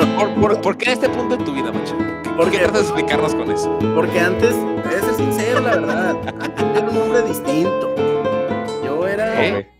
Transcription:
0.01 A2 E3 A3 C4 E4
0.34 A2 E3 A3 C4 E4
0.69 muted nylon-string guitar stroke
0.86 A3 C4 E4
1.04 E2 B2 D3 E3 G#3 B3 D4 E4
1.21 D3 G#3 B3 E4
1.39 E3 E4, muted nylon-string guitar stroke
1.56 D3 G#3 B3 E4
1.73 E2 B2 D3 G#3 B3 D4 E4
1.91 D3 G#3 B3 E4
1.99 E4
2.08 muted nylon-string guitar stroke
2.26 D3 G#3 B3 E4 F4
2.42 E2 B2 D3 G#3 B3 E4
2.60 D3 G#3 B3 E4
2.77 E3 G#4, muted nylon-string guitar stroke
2.95 D3 G#3 B3 E4
3.11 E2 B2 D3 G#3 B3 E4 A4
3.29 D3 G#3 B3 D4 E4
3.46 G#4, muted nylon-string guitar stroke
3.63 D3 G#3 B3 E4
3.80 A2 A4, muted nylon-string guitar stroke
3.99 E3 B3 C4 E4
4.06 E3 B3 C4 E4 B4
4.10 E3 B3 C4 E4
4.15 A2 E3 A3 C4 E4
4.42 A4
4.49 A2 E3 B3 C4 E4 G#4
4.66 B3 C4 E4
4.77 E4
4.84 F4, muted nylon-string guitar stroke
5.01 B3 C4 E4 A4
5.18 A2 G#4, muted nylon-string guitar stroke
5.38 A4
5.44 E3 B3 C4 E4
5.49 E3 B3 C4 E4
5.53 A2 E3 B3 C4 E4
5.88 A2 E3 B3 C4 E4
6.05 B3 C4 E4
6.23 muted nylon-string guitar stroke
6.40 B3 C4 E4
6.57 D3 A3 C4 F4 G#4
6.75 A3 C4 F4
6.93 D3 A3 C4 D4 F4 A4
7.10 A3 C4 F4
7.27 B4, muted nylon-string guitar stroke
7.44 A3 C4 F4 C5
7.64 C5
7.96 D3 A3 C4 F4 A4
8.14 A3 C4 F4
8.24 C5
8.31 D3 A3 C4 D4 F4
8.48 A3 C4 F4 B4
8.65 A4, muted nylon-string guitar stroke
8.82 A3 C4 F4
9.01 E3
9.18 F3
9.34 G2 G3 B3 D4 F#4
9.52 B3 F#4

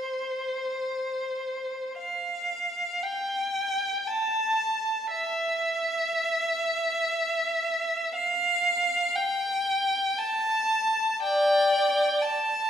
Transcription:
Already playing: C5
1.97 F5
3.03 G5
4.07 A5
5.10 E5
8.15 F5
9.15 G5
10.18 A5
11.22 D5 G5
12.21 A5

